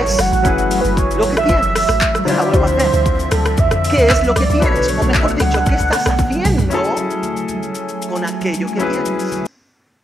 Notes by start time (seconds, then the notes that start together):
Already playing: A1 E3 F#3 A3 C#4 E4 F#4 G#4 A4 C#5
0.06 high conga, shaker
0.18 F#1 F#5, cross-stick, open hi-hat, high conga, shaker
0.32 A1, shaker
0.42 F#1 F#3 C#4 E4, kick, low conga, shaker
0.47 G#4 B4
0.58 shaker
0.71 open hi-hat, high conga, shaker
0.81 F#1 B4, shaker
0.97 C#5, kick, low conga, shaker
1.11 shaker
1.23 A1, open hi-hat, high conga, low conga, shaker
1.37 E5, cross-stick, shaker
1.49 F#1, kick, shaker
1.63 shaker
1.75 cross-stick, open hi-hat, shaker
1.89 A1, cross-stick, shaker
2.01 kick, clap, shaker
2.15 cross-stick, high conga, shaker
2.25 D3 F3 C4 D4 E4 E5, open hi-hat, high conga, shaker
2.29 F4 C5 D5
2.42 shaker
2.53 D2 C5, kick, low conga, shaker
2.67 shaker
2.79 open hi-hat, high conga, shaker
2.93 D2, shaker
3.05 kick, low conga, shaker
3.19 shaker
3.31 D2 A4, cross-stick, open hi-hat, high conga, low conga, shaker
3.45 cross-stick, shaker
3.57 E2 E5, kick, shaker
3.71 F2, cross-stick, shaker
3.84 open hi-hat, shaker
3.97 D2, shaker
4.10 D2 E5, kick, clap, shaker
4.23 high conga, shaker
4.35 C#2 D5, cross-stick, open hi-hat, high conga, shaker
4.50 D2, shaker
4.60 B1 B2 D3 A3 B3 D4 B4, kick, low conga, shaker
4.64 A4 C#5
4.76 shaker
4.88 C#5, open hi-hat, high conga, shaker
5.02 B1, shaker
5.14 E5, kick, clap, low conga, shaker
5.28 shaker
5.40 C#2 F#5, cross-stick, open hi-hat, high conga, low conga, shaker
5.54 cross-stick, shaker
5.66 B1, kick, shaker
5.80 C#2, shaker
5.93 cross-stick, open hi-hat, shaker
6.06 B1, cross-stick, shaker
6.19 A1, kick, high tom, shaker
6.32 high conga, shaker
6.44 B1, mid tom, open hi-hat, high conga, shaker
6.58 B1, floor tom, shaker
6.69 F#3 A3 C#4 E4 E5 G#5, low conga, shaker
6.73 G#4 A4
6.84 shaker
6.97 high conga, shaker
7.10 shaker
7.23 low conga, shaker
7.37 shaker
7.48 high conga, low conga, shaker
7.63 shaker
7.75 shaker
7.89 shaker
8.02 shaker
8.16 shaker
8.27 shaker
8.41 high conga, shaker
8.53 high conga, shaker
8.68 shaker
8.77 F#3 C#4 E4, low conga, shaker
8.82 G#4 B4
8.93 shaker
9.06 high conga, shaker
9.19 shaker
9.31 low conga, shaker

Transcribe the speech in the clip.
es lo que tienes? Te la vuelvo a hacer. ¿Qué es lo que tienes? O mejor dicho, ¿qué estás haciendo con aquello que tienes?